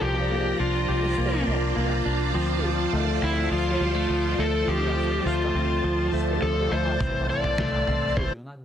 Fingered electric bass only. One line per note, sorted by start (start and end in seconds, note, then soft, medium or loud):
0.01 0.52 C2 medium
0.59 0.85 C2 medium
0.89 1.14 C2 medium
1.18 1.43 C2 loud
1.47 1.72 C2 medium
1.76 2.02 C2 medium
2.05 2.31 C2 medium
2.34 2.86 D2 medium
2.93 3.18 D2 medium
3.22 3.47 D2 medium
3.51 3.76 D2 loud
3.80 4.06 D2 medium
4.09 4.35 D2 loud
4.38 4.64 D2 medium
4.67 5.18 D2 medium
5.25 5.51 D2 medium
5.55 5.80 D2 medium
5.84 6.09 D2 loud
6.12 6.38 D2 medium
6.42 6.67 D2 medium
6.71 6.97 D2 medium
7.00 7.52 C2 medium
7.59 7.84 C2 medium
7.88 8.13 C2 medium
8.17 8.34 C2 loud